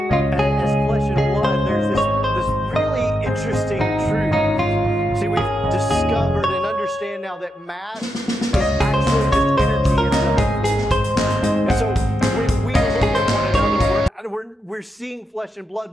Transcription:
Already playing: G#3 F#4 G#4 A#4
0.10 C#2 C#3 C#4 F4 D#5
0.37 C#2 G#4
0.62 C#2 C#4 F4 D#5
0.89 C#2
1.15 C#2 C#4 F4 G#4 D#5
1.41 C#2 C#4 F4 C5 F5
1.68 G#2 C#4 F4 D#5
1.94 G#1 G#2 C4 G#4 D#5
1.98 C#5
2.24 C5
2.47 G#1
2.73 G#1 C4 G#4 A#4 D#5
3.01 G#1
3.26 G#1 C4 G#4 C5
3.52 G#1 C4 G#4 D#5
3.79 G#1 C4 D#4 G#4 F#5
4.06 G1
4.31 G#1 G#2 C#4 D#4 F4 D#5
4.59 G#1 F4
4.84 G#1 C#4 F4 D#5
5.11 G#1
5.37 G#1 C#4 F4 G#4 A#4
5.63 G#1 C#4 F4 D#5
5.90 D#2 C#4 F4 G#4 D#5
6.16 F1
6.44 C#5
8.02 snare
8.15 snare
8.28 snare
8.41 snare
8.53 C#2 C#3 C#4 F4 D5, kick, crash
8.61 D#5
8.80 C#2 G#4, kick, closed hi-hat
8.94 C5
9.06 C#2 C#4 F4 D#5, snare, clap, closed hi-hat
9.21 closed hi-hat
9.31 C#3 C#4 F4 C#5 D#5, kick, closed hi-hat
9.58 C#2 C#4 F4 C5 D#5, kick, closed hi-hat
9.85 C#2, kick, closed hi-hat
9.98 A#4
10.10 C#2 C#4 F4 D#5, snare, clap, closed hi-hat
10.36 G#1 G#2 C4 G#4 D#5, kick, closed hi-hat
10.64 G#4, closed hi-hat
10.77 snare
10.91 G#1 C5, kick, closed hi-hat
11.04 closed hi-hat
11.16 G#1 C4 G#4 D#5, snare, clap, closed hi-hat
11.30 closed hi-hat
11.42 G#2 C4 G#4 D#5, closed hi-hat
11.68 G#1 C4 G#4 F#5, kick, closed hi-hat
11.96 G#1, kick, closed hi-hat
12.21 G#1 C4 G#4 C5, snare, clap, closed hi-hat
12.49 G#1, kick, closed hi-hat
12.74 G#1 G#2 C#4 D#4 F4 G#4 D#5, kick, closed hi-hat
12.89 snare
13.01 G#1 G#4, kick, closed hi-hat
13.14 C#4 D#4 F4 G#4 C5, closed hi-hat
13.26 G#1 C#4 F4 D#5, snare, clap, closed hi-hat
13.53 G#2 C#4 D#4 F4 G#4 A#4 C#5, kick, closed hi-hat
13.79 G#1 C#4 D#4 F4 G#4 D#5, kick, closed hi-hat

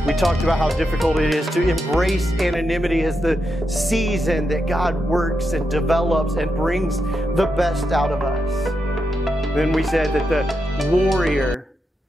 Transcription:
Already playing: D#3 A#3 G4 G5
0.08 D#1 D#5
0.25 kick, closed hi-hat
0.30 kick
0.35 kick
0.40 kick, high tom
0.45 kick
0.51 kick
0.69 C5, kick, closed hi-hat, high bongo
1.00 A#4, kick, closed hi-hat
1.17 high bongo
1.32 cross-stick, closed hi-hat
1.47 high bongo
1.63 A#1
1.78 closed hi-hat
1.93 A#1, high bongo
2.09 closed hi-hat
2.39 closed hi-hat, high bongo
2.53 F1 F3 C4 G4 D5 F5, high bongo
2.70 C5, closed hi-hat
2.85 F3, high bongo
3.01 F3
3.16 G3, closed hi-hat
3.31 F3, high bongo
3.46 C5, closed hi-hat
3.62 F4, high bongo
3.76 F3 D5, closed hi-hat
3.92 G4
4.08 F3, high bongo
4.23 G3, closed hi-hat
4.38 F3, high bongo
4.54 C5, closed hi-hat
4.69 F3
4.84 F3, closed hi-hat, high bongo
5.00 G3 D4
5.15 F3, closed hi-hat, high bongo
5.30 C5
5.45 F4
5.61 F3, closed hi-hat, high bongo
5.76 G4
5.91 F3, closed hi-hat, high bongo
6.07 G3
6.22 F3, closed hi-hat
6.37 C5, high bongo
6.53 F3
6.68 F3, closed hi-hat, high bongo
6.83 G3
6.98 F3, closed hi-hat
7.14 C5, high bongo
7.29 F4
7.37 closed hi-hat
7.43 G1 D3 G3 B3 A4 E5, high bongo
7.60 D4, closed hi-hat
7.75 D3
7.83 high bongo
7.90 G3
8.04 D3 D5, closed hi-hat
8.21 G4, high bongo
8.36 D3, closed hi-hat
8.51 D3
8.65 G3 B4, closed hi-hat, high bongo
8.82 D3
8.97 G4, high bongo
9.13 B3, closed hi-hat
9.27 D3 E5
9.43 D4, closed hi-hat, high bongo
9.59 D3
9.74 G3, closed hi-hat, high bongo
9.79 high bongo
9.84 G5, high bongo
9.89 D3 B4, high bongo
9.94 high bongo
10.00 high bongo
10.05 G4, closed hi-hat
10.20 D3, high bongo
10.35 D3
10.49 G3 E5, closed hi-hat, high bongo
10.66 D3
10.80 G4 D5, closed hi-hat
10.96 B3
11.12 D3, closed hi-hat
11.27 D4, high bongo
11.42 D3

